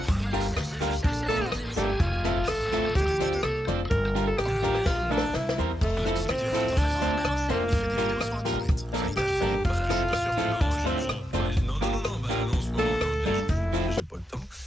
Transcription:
0.08 upright bass G1, kick, closed hi-hat, cabasa
0.33 clean electric guitar G3 D4 F4 A#4, upright piano G4 A#4 F5, closed hi-hat, cabasa
0.56 upright bass D2, upright piano A#4 F5, cross-stick, closed hi-hat, cabasa
0.81 clean electric guitar G3 D4 F4 A#4, upright piano G4 A#4 F5, closed hi-hat, cabasa
1.04 upright bass A#1, tenor saxophone D4, kick, closed hi-hat, cabasa
1.28 clean electric guitar A3 D4 F4 A4, upright piano A4 A#4 D5, tenor saxophone A4, closed hi-hat, cabasa
1.52 upright bass A1, cross-stick, closed hi-hat, cabasa
1.76 upright bass G1, clean electric guitar A3 D4 F4 A4, tenor saxophone G4, upright piano A4 A#4 D5, closed hi-hat, cabasa
2.00 upright bass F1, tenor saxophone F4, kick, closed hi-hat, cabasa
2.24 clean electric guitar A3 C4 E4 A4, upright piano F4 A4 E5, cross-stick, closed hi-hat, cabasa
2.47 upright bass A1, upright piano A4 E5, tenor saxophone A4, cross-stick, closed hi-hat, cabasa
2.72 clean electric guitar A3 C4 E4 A4, upright piano F4 A4 E5, closed hi-hat, cabasa
2.95 upright bass D2, tenor saxophone G4, kick, closed hi-hat, cabasa
3.20 clean electric guitar F3 C4 D4 A4, upright piano F4 C5 D5, closed hi-hat, cabasa
3.43 upright bass C2, tenor saxophone A4, cross-stick, closed hi-hat, cabasa
3.67 upright bass F1, clean electric guitar F3 C4 D4 A4, upright piano F4 C5 D5, closed hi-hat, cabasa
3.90 upright bass G1, tenor saxophone A#4, kick, closed hi-hat, cabasa
4.15 clean electric guitar G3 D4 F4 A#4, upright piano F4 G4 A#4, closed hi-hat, cabasa
4.27 tenor saxophone A4
4.38 upright bass A1, tenor saxophone G4, cross-stick, closed hi-hat, cabasa
4.62 clean electric guitar G3 D4 F4 A#4, upright piano F4 G4 A#4, closed hi-hat, cabasa
4.74 cross-stick
4.86 upright bass A#1, tenor saxophone F4, kick, snare, cabasa
5.10 clean electric guitar A3 D4 F4 A4, upright piano D4 A4 A#4, tenor saxophone D4, cabasa
5.18 snare
5.34 upright bass C2, tenor saxophone E4, snare, cabasa
5.49 snare
5.58 upright bass E2, clean electric guitar G3 C4 E4 A#4, upright piano E4 A#4 C5, cabasa
5.81 upright bass F1, tenor saxophone A3, kick, crash, cabasa
6.05 clean electric guitar F3 C4 E4 A4, upright piano E4 F4 A4, closed hi-hat, cabasa
6.28 upright bass A1, tenor saxophone C4, upright piano F4 A4, cross-stick, closed hi-hat, cabasa
6.53 clean electric guitar F3 C4 E4 A4, upright piano E4 F4 A4, closed hi-hat, cabasa
6.76 upright bass D2, tenor saxophone D4, muted clean electric guitar stroke, kick, closed hi-hat, cabasa
7.00 clean electric guitar A3 C4 F4 A4, upright piano D4 F4 C5, closed hi-hat, cabasa
7.24 upright bass C2, cross-stick, closed hi-hat, cabasa
7.49 upright bass F1, clean electric guitar A3 C4 F4 A4, tenor saxophone A#3, upright piano D4 F4 C5, closed hi-hat, cabasa
7.72 upright bass G1, kick, closed hi-hat, cabasa
7.97 clean electric guitar G3 D4 F4 A#4, upright piano F4 G4 A#4, closed hi-hat, cabasa
8.20 upright bass A1, upright piano G4 A#4, cross-stick, closed hi-hat, cabasa
8.44 clean electric guitar G3 D4 F4 A#4, upright piano F4 G4 A#4, closed hi-hat, cabasa
8.69 upright bass A#1, kick, closed hi-hat, cabasa
8.93 clean electric guitar F3 A#3 D4 A4, upright piano D4 A4 A#4, closed hi-hat, cabasa
9.16 upright bass C2, tenor saxophone G4, cross-stick, closed hi-hat, cabasa
9.41 upright bass G1, clean electric guitar F3 A#3 D4 A4, upright piano D4 A4 A#4, open hi-hat, cabasa
9.64 upright bass F1, tenor saxophone F4, kick, closed hi-hat, cabasa
9.89 clean electric guitar F3 C4 E4 A4, upright piano E4 F4 A4, cross-stick, closed hi-hat, cabasa
10.12 upright bass A1, cross-stick, closed hi-hat, cabasa
10.37 clean electric guitar F3 C4 E4 A4, upright piano E4 F4 A4, closed hi-hat, cabasa
10.61 upright bass D2, tenor saxophone D4, kick, closed hi-hat, cabasa
10.85 clean electric guitar A3 C4 F4 A4, tenor saxophone C4, upright piano D4 F4 C5, closed hi-hat, cabasa
11.09 upright bass C2, cross-stick, closed hi-hat, cabasa
11.33 upright bass F1, clean electric guitar A3 C4 F4 A4, upright piano D4 F4 C5, closed hi-hat, cabasa
11.57 upright bass G1, kick, closed hi-hat, cabasa
11.81 upright piano A#3 F4 G4, clean electric guitar A#3 D4 F4 A#4, cross-stick, closed hi-hat, cabasa
12.04 upright bass A1, upright piano F4 G4, cross-stick, closed hi-hat, cabasa
12.29 upright piano A#3 F4 G4, clean electric guitar A#3 D4 F4 A#4, closed hi-hat, cabasa
12.53 upright bass A#1, kick, closed hi-hat, cabasa
12.77 clean electric guitar A3 D4 F4 A4, upright piano A#3 D4 A4, tenor saxophone A4, closed hi-hat, cabasa
13.01 upright bass D2, cross-stick, closed hi-hat, cabasa
13.25 upright bass G1, clean electric guitar A3 D4 F4 A4, upright piano A#3 D4 A4, tenor saxophone A4, closed hi-hat, cabasa
13.48 upright bass F1, tenor saxophone E4, kick, closed hi-hat, cabasa
13.73 clean electric guitar F3 C4 E4 A4, upright piano A3 E4 F4, closed hi-hat, cabasa
13.96 upright bass A1, cabasa

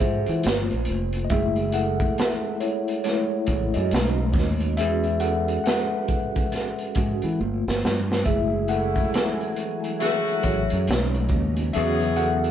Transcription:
Already playing: tine electric piano G#4 A4 E5 F#5
0.00 fingered electric bass G#2, tine electric piano F4 C5, kick
0.26 fingered electric bass E3, closed hi-hat
0.43 fingered electric bass G1, tine electric piano A3 A#3 F4, snare, closed hi-hat
0.71 fingered electric bass A#1, closed hi-hat
0.85 closed hi-hat
0.89 fingered electric bass F1
1.13 closed hi-hat
1.25 tine electric piano D#5
1.30 fingered electric bass F#1, tine electric piano G#3 A3 E4 G#4 E5, kick, closed hi-hat
1.56 closed hi-hat
1.72 tine electric piano A4 F#5, closed hi-hat
2.00 kick, closed hi-hat
2.18 snare, closed hi-hat
2.60 tine electric piano E4 C#5, closed hi-hat
2.88 closed hi-hat
3.04 tine electric piano G#3 A3 E4 C#5, snare, closed hi-hat
3.47 fingered electric bass A1, kick, closed hi-hat
3.74 fingered electric bass F#2, tine electric piano F#4 D#5, closed hi-hat
3.91 fingered electric bass B1, tine electric piano G#3 A3 C#4 D#4, snare, closed hi-hat
4.33 fingered electric bass D#2, kick, open hi-hat
4.38 snare
4.60 closed hi-hat
4.77 fingered electric bass E2, tine electric piano G#3 C#4 F#4 G#4 E5, closed hi-hat
5.04 closed hi-hat
5.20 tine electric piano A4 F#5, closed hi-hat
5.48 closed hi-hat
5.64 tine electric piano B4 F#5, snare, closed hi-hat
6.08 kick, closed hi-hat
6.36 kick, closed hi-hat
6.52 snare, closed hi-hat
6.79 closed hi-hat
6.95 fingered electric bass G#2, tine electric piano G#3 C#4 F#4, kick, closed hi-hat
7.22 fingered electric bass E3, closed hi-hat
7.39 fingered electric bass G1, tine electric piano A3 A#3 F4
7.68 fingered electric bass G1, snare
7.85 fingered electric bass G2, snare
8.12 snare
8.25 fingered electric bass F#1, string machine E3 F#3 G#5, tine electric piano G#3 A3 E4 G#4 E5, kick, closed hi-hat
8.68 horn section C#3 A3 E4, tine electric piano A4 F#5, closed hi-hat
8.96 kick, closed hi-hat
9.14 snare, closed hi-hat
9.41 closed hi-hat
9.56 closed hi-hat
9.84 closed hi-hat
10.00 horn section C#3 A3 F#4, tine electric piano G#4 E5, snare, closed hi-hat
10.27 closed hi-hat
10.43 fingered electric bass A1, tine electric piano F#4 C#5, kick, closed hi-hat
10.70 fingered electric bass F#2, closed hi-hat
10.87 fingered electric bass B1, string machine C#3 B3 D#4, tine electric piano G#3 A3 C#4 D#4, snare, closed hi-hat
11.14 closed hi-hat
11.29 fingered electric bass D#2, kick, closed hi-hat
11.56 closed hi-hat
11.73 fingered electric bass E2, horn section C#3 B3 G#4, string machine F#3, tine electric piano F#3 C#4 F#4 G#4 E5, closed hi-hat
12.00 closed hi-hat
12.16 tine electric piano A4 F#5, closed hi-hat
12.44 closed hi-hat

